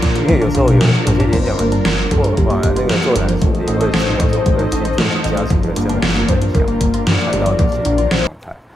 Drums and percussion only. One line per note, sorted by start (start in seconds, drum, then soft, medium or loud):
0.02 kick medium
0.02 snare soft
0.02 closed hi-hat medium
0.15 closed hi-hat medium
0.29 kick loud
0.29 closed hi-hat soft
0.29 high tom medium
0.42 closed hi-hat soft
0.42 high tom medium
0.55 kick medium
0.55 closed hi-hat medium
0.68 closed hi-hat medium
0.68 mid tom medium
0.81 snare loud
0.81 closed hi-hat medium
0.81 mid tom medium
0.94 closed hi-hat soft
1.07 closed hi-hat medium
1.07 mid tom loud
1.20 closed hi-hat medium
1.20 mid tom medium
1.33 kick loud
1.33 closed hi-hat medium
1.33 crash medium
1.46 closed hi-hat soft
1.59 closed hi-hat medium
1.72 closed hi-hat soft
1.85 snare loud
1.85 closed hi-hat medium
1.98 closed hi-hat soft
2.11 kick loud
2.11 closed hi-hat loud
2.24 closed hi-hat medium
2.37 kick loud
2.37 closed hi-hat medium
2.50 closed hi-hat soft
2.63 kick medium
2.63 closed hi-hat medium
2.76 closed hi-hat medium
2.89 snare loud
2.89 closed hi-hat medium
3.03 closed hi-hat soft
3.16 closed hi-hat loud
3.29 closed hi-hat medium
3.42 kick loud
3.42 closed hi-hat medium
3.55 closed hi-hat soft
3.68 closed hi-hat medium
3.81 closed hi-hat medium
3.94 snare loud
3.94 closed hi-hat medium
4.07 closed hi-hat soft
4.20 kick loud
4.20 closed hi-hat medium
4.33 closed hi-hat medium
4.46 kick loud
4.46 closed hi-hat medium
4.59 closed hi-hat soft
4.72 closed hi-hat medium
4.85 closed hi-hat medium
4.98 snare loud
4.98 closed hi-hat medium
5.11 closed hi-hat soft
5.24 closed hi-hat medium
5.37 closed hi-hat medium
5.50 kick loud
5.50 closed hi-hat medium
5.63 closed hi-hat soft
5.76 closed hi-hat medium
5.89 closed hi-hat soft
6.02 snare loud
6.02 closed hi-hat soft
6.16 closed hi-hat soft
6.29 kick loud
6.29 closed hi-hat loud
6.42 closed hi-hat medium
6.55 kick loud
6.55 closed hi-hat medium
6.68 closed hi-hat soft
6.81 kick medium
6.81 closed hi-hat medium
6.94 closed hi-hat medium
7.07 snare loud
7.07 closed hi-hat medium
7.20 closed hi-hat soft
7.33 closed hi-hat medium
7.46 closed hi-hat medium
7.59 kick loud
7.59 closed hi-hat medium
7.72 closed hi-hat soft
7.85 closed hi-hat medium
7.98 closed hi-hat soft
8.11 snare loud
8.11 closed hi-hat medium